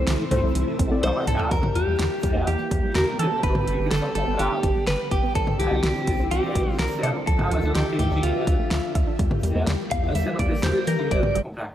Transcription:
Already playing: string machine C3 E3 A3 E4, synth keys C4 E4 A4 C5, clean electric guitar C5
0.07 analog synth bass C2, synth arpeggio sound E3, snare, closed hi-hat
0.19 synth arpeggio sound E3
0.31 analog synth bass C2, synth arpeggio sound A3, synth keys C4 E4 A4 C5, closed hi-hat, mid tom, cowbell
0.43 analog synth bass C2, synth arpeggio sound E3
0.55 analog synth bass C2, synth arpeggio sound E3, closed hi-hat
0.67 synth arpeggio sound E3
0.79 analog synth bass C2, synth arpeggio sound C4, kick, closed hi-hat
0.91 synth arpeggio sound A3, synth keys C4 E4 A4 D5
1.03 analog synth bass C2, synth arpeggio sound E3, clean electric guitar C5, closed hi-hat, high tom
1.27 analog synth bass C2, clean electric guitar A4, synth arpeggio sound A5, closed hi-hat, mid tom
1.39 synth arpeggio sound E6, floor tom
1.51 analog synth bass E2, string machine E3 G3 A#3 G4, synth arpeggio sound E3, clean electric guitar A#4, kick, closed hi-hat
1.63 mid tom
1.75 analog synth bass E2, synth arpeggio sound E3, clean electric guitar G4, closed hi-hat
1.87 analog synth bass E2, synth arpeggio sound G3
1.99 analog synth bass E2, synth arpeggio sound E3, snare, closed hi-hat
2.23 analog synth bass E2, synth arpeggio sound G3, kick, closed hi-hat
2.35 analog synth bass E2, synth arpeggio sound A#3
2.47 analog synth bass E2, synth arpeggio sound E3, clean electric guitar G4, closed hi-hat
2.59 synth arpeggio sound E3
2.71 analog synth bass E2, synth arpeggio sound E3, kick, closed hi-hat
2.83 synth arpeggio sound G3
2.95 analog synth bass E2, synth arpeggio sound E3, clean electric guitar A#4, snare, closed hi-hat
3.19 analog synth bass E3, clean electric guitar A4, synth arpeggio sound E6, closed hi-hat
3.31 synth arpeggio sound A#3
3.43 analog synth bass G1, string machine D3 B3, synth arpeggio sound D3, clean electric guitar B4, kick, closed hi-hat
3.55 mid tom
3.67 analog synth bass G1, synth arpeggio sound D3, closed hi-hat
3.79 analog synth bass G1, synth arpeggio sound G3
3.91 analog synth bass G1, synth arpeggio sound D3, clean electric guitar A4, snare, closed hi-hat
4.15 analog synth bass G1, synth arpeggio sound G3, clean electric guitar A4, closed hi-hat
4.27 analog synth bass G1, synth arpeggio sound B3
4.39 analog synth bass G1, synth arpeggio sound D3, clean electric guitar G4, closed hi-hat
4.51 synth arpeggio sound D3
4.63 analog synth bass G1, synth arpeggio sound D3, kick, closed hi-hat
4.75 synth arpeggio sound G3
4.87 analog synth bass G1, synth arpeggio sound D3, clean electric guitar B4, snare, closed hi-hat
5.11 analog synth bass G1, clean electric guitar G4, synth arpeggio sound D6, kick, closed hi-hat
5.23 synth arpeggio sound B3
5.35 analog synth bass C2, synth arpeggio sound E3, string machine C4 E4, clean electric guitar A4, kick, closed hi-hat
5.47 mid tom
5.59 analog synth bass C2, synth arpeggio sound E3, clean electric guitar G4, closed hi-hat
5.71 analog synth bass C2, synth arpeggio sound G3
5.83 analog synth bass C2, synth arpeggio sound E3, snare, closed hi-hat
6.07 analog synth bass C2, synth arpeggio sound G3, kick, closed hi-hat
6.19 analog synth bass C2, synth arpeggio sound C4
6.31 analog synth bass C2, synth arpeggio sound E3, clean electric guitar G4, closed hi-hat
6.43 synth arpeggio sound E3
6.55 analog synth bass C2, synth arpeggio sound E3, kick, closed hi-hat
6.67 synth arpeggio sound G3
6.79 analog synth bass C2, synth arpeggio sound E3, clean electric guitar A#4, snare, closed hi-hat
7.03 analog synth bass C3, clean electric guitar A4, synth arpeggio sound D5, closed hi-hat
7.15 synth arpeggio sound C4
7.27 analog synth bass D2, synth arpeggio sound F3, string machine F3 A3 E5, clean electric guitar A4, kick, closed hi-hat
7.39 mid tom
7.51 analog synth bass D2, synth arpeggio sound F3, closed hi-hat
7.63 analog synth bass D2, synth arpeggio sound A3
7.75 analog synth bass D2, synth arpeggio sound F3, clean electric guitar G4, snare, closed hi-hat
7.99 analog synth bass D2, synth arpeggio sound A3, clean electric guitar G4, closed hi-hat, mid tom
8.11 analog synth bass D2, synth arpeggio sound D4
8.23 analog synth bass D2, synth arpeggio sound F3, clean electric guitar F4, closed hi-hat
8.35 synth arpeggio sound F3
8.47 analog synth bass D2, synth arpeggio sound F3, kick, closed hi-hat
8.59 synth arpeggio sound A3
8.71 analog synth bass D2, synth arpeggio sound F3, snare, closed hi-hat
8.95 analog synth bass D2, synth arpeggio sound E5, kick, closed hi-hat
9.07 synth arpeggio sound D4
9.19 analog synth bass E2, string machine E3 G3 A#3 G4, synth arpeggio sound G3, kick, closed hi-hat
9.31 mid tom
9.43 analog synth bass E2, synth arpeggio sound G3, closed hi-hat
9.55 analog synth bass E2, synth arpeggio sound A#3
9.67 analog synth bass E2, synth arpeggio sound G3, snare, closed hi-hat
9.91 analog synth bass E2, synth arpeggio sound A#3, clean electric guitar F5, kick, closed hi-hat
10.03 analog synth bass E2, synth arpeggio sound E4
10.15 analog synth bass E2, synth arpeggio sound G3, clean electric guitar E5, closed hi-hat
10.27 synth arpeggio sound G3
10.39 analog synth bass E2, synth arpeggio sound G3, clean electric guitar D5, kick, closed hi-hat
10.51 synth arpeggio sound A#3
10.63 analog synth bass E2, synth arpeggio sound G3, clean electric guitar C5, snare, closed hi-hat
10.87 analog synth bass E3, clean electric guitar A#4, synth arpeggio sound G6, closed hi-hat
10.99 synth arpeggio sound E4
11.11 analog synth bass G1, string machine D3 B3, synth arpeggio sound G3, clean electric guitar D5, kick, closed hi-hat
11.23 mid tom
11.35 analog synth bass G1, synth arpeggio sound G3, closed hi-hat

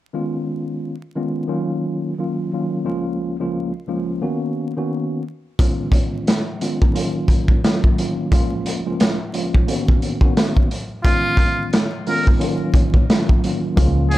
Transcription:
0.13 tine electric piano D#3 G#3 B3 C#4 F4
1.16 tine electric piano D#3 G#3 B3 C#4 F4
1.48 tine electric piano D#3 F#3 A#3 C#4 F4
2.18 tine electric piano D#3 F#3 A#3 C#4 F4
2.53 tine electric piano D#3 F#3 A#3 C#4 F4
2.84 tine electric piano C#2 F3 G#3 A#3 C#4 F4
3.40 tine electric piano C#2 F3 G#3 A#3 C#4 F4
3.88 tine electric piano C#2 F3 G#3 A#3 C#4 F4
4.21 tine electric piano D#3 A#3 B3 C#4 F#4
4.77 tine electric piano D#3 A#3 B3 C#4 F#4
5.59 tine electric piano D#3 G#3 B3 C#4 F4, kick, closed hi-hat
5.92 kick, closed hi-hat
6.27 snare, closed hi-hat
6.61 tine electric piano D#3 G#3 B3 C#4 F4, closed hi-hat
6.82 kick
6.93 tine electric piano D#3 F#3 A#3 C#4 F4, closed hi-hat
7.28 kick, closed hi-hat
7.48 kick
7.64 tine electric piano D#3 F#3 A#3 C#4 F4, snare, closed hi-hat
7.84 kick
7.98 tine electric piano D#3 F#3 A#3 C#4 F4, closed hi-hat
8.30 tine electric piano C#2 F3 G#3 A#3 C#4 F4, kick, closed hi-hat
8.66 closed hi-hat
8.85 tine electric piano C#2 F3 G#3 A#3 C#4 F4
9.00 snare, closed hi-hat
9.33 tine electric piano C#2 F3 G#3 A#3 C#4 F4, closed hi-hat
9.54 kick
9.67 tine electric piano D#3 A#3 B3 C#4 F#4, closed hi-hat
9.88 kick
10.02 closed hi-hat
10.21 tine electric piano D#3 A#3 B3 C#4 F#4, kick
10.37 snare, closed hi-hat
10.57 kick
10.71 closed hi-hat
11.04 tine electric piano D#3 G#3 B3 C#4 F4, muted trumpet F4, kick, closed hi-hat
11.37 kick, closed hi-hat
11.73 snare, closed hi-hat
12.07 tine electric piano D#3 G#3 B3 C#4 F4, muted trumpet A#4, open hi-hat
12.27 kick
12.39 tine electric piano D#3 F#3 A#3 C#4 F4, closed hi-hat
12.74 kick, closed hi-hat
12.94 kick
13.09 tine electric piano D#3 F#3 A#3 C#4 F4, snare, closed hi-hat
13.29 kick
13.44 tine electric piano D#3 F#3 A#3 C#4 F4, closed hi-hat
13.76 tine electric piano C#2 F3 G#3 A#3 C#4 F4, fingered electric bass C#2, kick, closed hi-hat
14.10 muted trumpet G#4, closed hi-hat

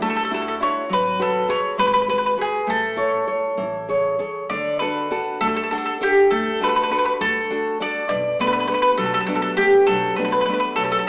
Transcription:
Already playing: nylon-string guitar D4 E4 F#4
0.00 upright bass D2, nylon-string guitar A3, mandolin A4
0.10 mandolin A4
0.16 mandolin A4
0.25 mandolin A4
0.31 nylon-string guitar D4 E4 F#4, mandolin A4
0.42 mandolin A4
0.48 mandolin A4
0.60 nylon-string guitar D4 E4 F#4, mandolin C#5
0.89 upright bass G#1, nylon-string guitar F#3, mandolin B4
1.20 nylon-string guitar F#4 B4, mandolin A4
1.49 nylon-string guitar F#4 G#4 B4, mandolin C#5
1.78 upright bass G#1, nylon-string guitar G#3, mandolin B4
1.87 mandolin B4
1.94 mandolin B4
2.02 mandolin B4
2.08 nylon-string guitar F#4 G#4 B4, mandolin B4
2.18 mandolin B4
2.26 mandolin B4
2.38 nylon-string guitar F#4 G#4 B4, mandolin G#4
2.67 upright bass A1, nylon-string guitar A3, mandolin A4
2.96 nylon-string guitar E4 A4 C#5
3.27 nylon-string guitar A4 C#5
3.57 upright bass A1, nylon-string guitar E3
3.89 nylon-string guitar G#4 A4 C#5
4.19 nylon-string guitar G#4 A4 C#5
4.50 upright bass D2, nylon-string guitar D3, mandolin D5
4.79 nylon-string guitar D4 F#4 A4, mandolin B4
5.10 nylon-string guitar D4 F#4 A4
5.41 upright bass D2, nylon-string guitar A3, mandolin A4
5.49 mandolin A4
5.56 mandolin A4
5.64 mandolin A4
5.71 nylon-string guitar D4 A4 F#5, mandolin A4
5.78 mandolin A4
5.86 mandolin A4
6.01 nylon-string guitar D4 A4, mandolin G4
6.30 upright bass D2, nylon-string guitar A3, mandolin A4
6.61 nylon-string guitar D4 F#4 A4, mandolin B4
6.69 mandolin B4
6.76 mandolin B4
6.83 mandolin B4
6.90 nylon-string guitar D4 F#4 A4, mandolin B4
6.99 mandolin B4
7.05 mandolin B4
7.20 upright bass D2, nylon-string guitar A3, mandolin A4
7.50 nylon-string guitar D4 F#4 A4
7.80 nylon-string guitar D4 F#4 A4, mandolin D5
8.09 upright bass B1, nylon-string guitar B2, mandolin D5
8.40 nylon-string guitar A3 B3 D4, mandolin B4
8.47 mandolin B4
8.53 mandolin B4
8.60 mandolin B4
8.68 nylon-string guitar A3 B3 D4, mandolin B4
8.74 mandolin B4
8.82 mandolin B4
8.98 upright bass B1, nylon-string guitar F#3, mandolin A4
9.06 mandolin A4
9.14 mandolin A4
9.21 mandolin A4
9.27 nylon-string guitar A3 B3 D4, mandolin A4
9.35 mandolin A4
9.42 mandolin A4
9.57 nylon-string guitar A3 B3 D4, mandolin G4
9.87 upright bass B1, nylon-string guitar F#3, mandolin A4
10.16 nylon-string guitar A3 B3 D4, mandolin B4
10.25 mandolin B4
10.32 mandolin B4
10.41 mandolin B4
10.46 nylon-string guitar A3 B3 D4, mandolin B4
10.53 mandolin B4
10.60 mandolin B4
10.76 upright bass B1, nylon-string guitar F#3, mandolin A4
10.84 mandolin A4
10.92 mandolin A4
10.99 mandolin A4

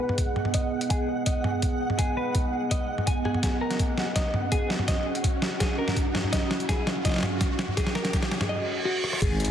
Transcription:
Already playing: ambient pad B3 G#4 D#5, synth texture F#5, riser
0.00 clean electric guitar B4
0.09 mid tom
0.18 kick, closed hi-hat
0.36 mid tom
0.45 mid tom
0.54 clean electric guitar D#5, kick, closed hi-hat
0.81 closed hi-hat
0.90 clean electric guitar G#4, kick, closed hi-hat
1.26 clean electric guitar D#5, kick, closed hi-hat
1.44 mid tom
1.62 kick, closed hi-hat
1.90 mid tom
1.99 clean electric guitar G#4, kick, closed hi-hat
2.17 clean electric guitar B4
2.35 kick, closed hi-hat
2.71 clean electric guitar D#5, kick, closed hi-hat
2.98 mid tom
3.07 clean electric guitar G#5, kick, closed hi-hat
3.25 clean electric guitar G#4, mid tom
3.34 mid tom
3.43 ambient pad C#4 F#4, clean electric guitar G#4, kick, snare, closed hi-hat
3.61 clean electric guitar A#4
3.71 snare, closed hi-hat
3.79 kick, closed hi-hat
3.98 snare
4.16 clean electric guitar D#5, kick, snare, closed hi-hat
4.34 mid tom
4.52 clean electric guitar G#4, kick, closed hi-hat
4.70 snare
4.79 mid tom
4.88 clean electric guitar D#5, kick, snare, closed hi-hat
5.15 closed hi-hat
5.24 kick, closed hi-hat
5.42 snare
5.60 clean electric guitar G#4, kick, snare, closed hi-hat
5.78 clean electric guitar A#4
5.88 snare, mid tom
5.97 kick, closed hi-hat
6.15 snare, mid tom
6.24 mid tom
6.33 clean electric guitar D#5, kick, snare, closed hi-hat
6.51 snare
6.60 closed hi-hat
6.69 clean electric guitar G#4, kick, snare, closed hi-hat
6.87 snare
7.05 clean electric guitar D#5, kick, snare, closed hi-hat
7.07 snare
7.09 snare
7.12 snare
7.14 snare
7.16 snare
7.18 snare
7.21 snare
7.23 snare, mid tom
7.41 kick, snare, closed hi-hat
7.59 snare
7.68 mid tom
7.77 clean electric guitar G#4, kick, snare, closed hi-hat
7.87 snare
7.95 clean electric guitar A#4, snare
8.05 snare, closed hi-hat
8.13 kick, snare, closed hi-hat
8.22 snare
8.31 snare
8.41 snare, mid tom
8.49 clean electric guitar D#5, reverse cymbal
8.85 clean electric guitar F#4
9.04 cross-stick
9.13 cross-stick
9.22 wobble bass G#1, ambient pad G#3 D#4 B4, clean electric guitar G#4, synth texture D#5, kick, closed hi-hat, crash, impact
9.40 closed hi-hat
9.45 closed hi-hat

